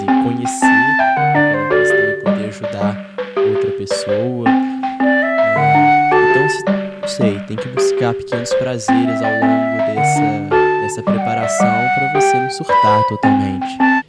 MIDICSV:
0, 0, Header, 1, 3, 480
1, 0, Start_track
1, 0, Tempo, 365854
1, 88, Time_signature, 12, 3, 24, 8
1, 18396, End_track
2, 0, Start_track
2, 0, Title_t, "Flute"
2, 0, Program_c, 0, 73
2, 809, Note_on_c, 0, 81, 108
2, 1312, Note_on_c, 0, 79, 99
2, 1331, Note_off_c, 0, 81, 0
2, 1528, Note_on_c, 0, 78, 87
2, 1548, Note_off_c, 0, 79, 0
2, 1772, Note_on_c, 0, 74, 80
2, 1792, Note_off_c, 0, 78, 0
2, 2019, Note_on_c, 0, 72, 79
2, 2039, Note_off_c, 0, 74, 0
2, 2256, Note_on_c, 0, 74, 72
2, 2276, Note_off_c, 0, 72, 0
2, 2793, Note_off_c, 0, 74, 0
2, 6599, Note_on_c, 0, 74, 81
2, 6860, Note_on_c, 0, 76, 89
2, 6880, Note_off_c, 0, 74, 0
2, 7316, Note_on_c, 0, 78, 98
2, 7335, Note_off_c, 0, 76, 0
2, 8028, Note_on_c, 0, 81, 94
2, 8048, Note_off_c, 0, 78, 0
2, 8564, Note_off_c, 0, 81, 0
2, 11870, Note_on_c, 0, 76, 63
2, 12117, Note_on_c, 0, 74, 66
2, 12137, Note_off_c, 0, 76, 0
2, 12360, Note_on_c, 0, 76, 77
2, 12380, Note_off_c, 0, 74, 0
2, 13051, Note_off_c, 0, 76, 0
2, 13059, Note_on_c, 0, 78, 77
2, 13508, Note_off_c, 0, 78, 0
2, 13794, Note_on_c, 0, 81, 88
2, 14292, Note_off_c, 0, 81, 0
2, 14664, Note_on_c, 0, 79, 65
2, 14715, Note_on_c, 0, 78, 74
2, 14735, Note_off_c, 0, 79, 0
2, 14970, Note_on_c, 0, 76, 80
2, 14990, Note_off_c, 0, 78, 0
2, 15203, Note_on_c, 0, 78, 97
2, 15223, Note_off_c, 0, 76, 0
2, 15939, Note_on_c, 0, 79, 89
2, 15959, Note_off_c, 0, 78, 0
2, 16420, Note_off_c, 0, 79, 0
2, 16667, Note_on_c, 0, 83, 97
2, 17165, Note_off_c, 0, 83, 0
2, 18106, Note_on_c, 0, 81, 97
2, 18396, Note_off_c, 0, 81, 0
2, 18396, End_track
3, 0, Start_track
3, 0, Title_t, "Balafon"
3, 0, Program_c, 1, 12
3, 107, Note_on_c, 1, 60, 84
3, 109, Note_on_c, 1, 79, 60
3, 574, Note_off_c, 1, 79, 0
3, 578, Note_off_c, 1, 60, 0
3, 590, Note_on_c, 1, 79, 57
3, 819, Note_on_c, 1, 60, 83
3, 1294, Note_off_c, 1, 60, 0
3, 1297, Note_on_c, 1, 76, 65
3, 1299, Note_off_c, 1, 79, 0
3, 1530, Note_on_c, 1, 50, 65
3, 1765, Note_on_c, 1, 62, 57
3, 1773, Note_off_c, 1, 76, 0
3, 2009, Note_off_c, 1, 50, 0
3, 2235, Note_on_c, 1, 66, 65
3, 2240, Note_on_c, 1, 69, 56
3, 2487, Note_off_c, 1, 62, 0
3, 2490, Note_on_c, 1, 67, 63
3, 2722, Note_off_c, 1, 66, 0
3, 2964, Note_off_c, 1, 69, 0
3, 2965, Note_on_c, 1, 55, 84
3, 2968, Note_on_c, 1, 74, 58
3, 3210, Note_off_c, 1, 67, 0
3, 3441, Note_off_c, 1, 74, 0
3, 3447, Note_off_c, 1, 55, 0
3, 3457, Note_on_c, 1, 74, 59
3, 3687, Note_on_c, 1, 55, 68
3, 4169, Note_off_c, 1, 55, 0
3, 4174, Note_off_c, 1, 74, 0
3, 4175, Note_on_c, 1, 71, 66
3, 4415, Note_on_c, 1, 67, 75
3, 4646, Note_off_c, 1, 67, 0
3, 4662, Note_on_c, 1, 67, 57
3, 4894, Note_off_c, 1, 71, 0
3, 5124, Note_on_c, 1, 71, 70
3, 5130, Note_on_c, 1, 74, 63
3, 5362, Note_on_c, 1, 72, 61
3, 5377, Note_off_c, 1, 67, 0
3, 5609, Note_off_c, 1, 71, 0
3, 5850, Note_on_c, 1, 60, 82
3, 5852, Note_off_c, 1, 74, 0
3, 5856, Note_on_c, 1, 79, 73
3, 6088, Note_off_c, 1, 72, 0
3, 6323, Note_off_c, 1, 79, 0
3, 6332, Note_off_c, 1, 60, 0
3, 6338, Note_on_c, 1, 79, 60
3, 6561, Note_on_c, 1, 60, 73
3, 7048, Note_off_c, 1, 60, 0
3, 7057, Note_off_c, 1, 79, 0
3, 7060, Note_on_c, 1, 76, 62
3, 7293, Note_on_c, 1, 50, 74
3, 7539, Note_off_c, 1, 76, 0
3, 7540, Note_on_c, 1, 62, 63
3, 7775, Note_off_c, 1, 50, 0
3, 8020, Note_on_c, 1, 69, 58
3, 8022, Note_on_c, 1, 66, 78
3, 8260, Note_off_c, 1, 62, 0
3, 8267, Note_on_c, 1, 67, 66
3, 8501, Note_off_c, 1, 66, 0
3, 8740, Note_off_c, 1, 69, 0
3, 8747, Note_on_c, 1, 74, 71
3, 8748, Note_on_c, 1, 55, 82
3, 8984, Note_off_c, 1, 67, 0
3, 9207, Note_off_c, 1, 74, 0
3, 9223, Note_on_c, 1, 74, 57
3, 9225, Note_off_c, 1, 55, 0
3, 9458, Note_on_c, 1, 55, 77
3, 9940, Note_off_c, 1, 55, 0
3, 9943, Note_off_c, 1, 74, 0
3, 9944, Note_on_c, 1, 71, 63
3, 10193, Note_on_c, 1, 67, 75
3, 10440, Note_off_c, 1, 67, 0
3, 10456, Note_on_c, 1, 67, 51
3, 10664, Note_off_c, 1, 71, 0
3, 10917, Note_on_c, 1, 71, 64
3, 10918, Note_on_c, 1, 74, 53
3, 11160, Note_off_c, 1, 67, 0
3, 11166, Note_on_c, 1, 72, 66
3, 11391, Note_off_c, 1, 71, 0
3, 11632, Note_off_c, 1, 74, 0
3, 11653, Note_on_c, 1, 79, 71
3, 11659, Note_on_c, 1, 60, 80
3, 11875, Note_off_c, 1, 72, 0
3, 12109, Note_off_c, 1, 79, 0
3, 12122, Note_off_c, 1, 60, 0
3, 12125, Note_on_c, 1, 79, 58
3, 12361, Note_on_c, 1, 60, 76
3, 12833, Note_off_c, 1, 60, 0
3, 12835, Note_off_c, 1, 79, 0
3, 12845, Note_on_c, 1, 76, 61
3, 13080, Note_on_c, 1, 50, 70
3, 13315, Note_off_c, 1, 76, 0
3, 13326, Note_on_c, 1, 62, 54
3, 13553, Note_off_c, 1, 50, 0
3, 13792, Note_on_c, 1, 69, 62
3, 13797, Note_on_c, 1, 66, 68
3, 14035, Note_off_c, 1, 62, 0
3, 14271, Note_off_c, 1, 66, 0
3, 14508, Note_off_c, 1, 69, 0
3, 14523, Note_on_c, 1, 55, 80
3, 14524, Note_on_c, 1, 74, 59
3, 14979, Note_off_c, 1, 74, 0
3, 14993, Note_off_c, 1, 55, 0
3, 14994, Note_on_c, 1, 74, 56
3, 15221, Note_on_c, 1, 55, 79
3, 15702, Note_off_c, 1, 55, 0
3, 15708, Note_off_c, 1, 74, 0
3, 15937, Note_on_c, 1, 67, 71
3, 16419, Note_off_c, 1, 67, 0
3, 16652, Note_on_c, 1, 71, 74
3, 16652, Note_on_c, 1, 74, 56
3, 16886, Note_on_c, 1, 72, 66
3, 17135, Note_off_c, 1, 71, 0
3, 17363, Note_on_c, 1, 79, 64
3, 17364, Note_on_c, 1, 60, 83
3, 17374, Note_off_c, 1, 74, 0
3, 17610, Note_off_c, 1, 72, 0
3, 17847, Note_off_c, 1, 79, 0
3, 17849, Note_off_c, 1, 60, 0
3, 17863, Note_on_c, 1, 79, 53
3, 18107, Note_on_c, 1, 60, 77
3, 18396, Note_off_c, 1, 60, 0
3, 18396, Note_off_c, 1, 79, 0
3, 18396, End_track
0, 0, End_of_file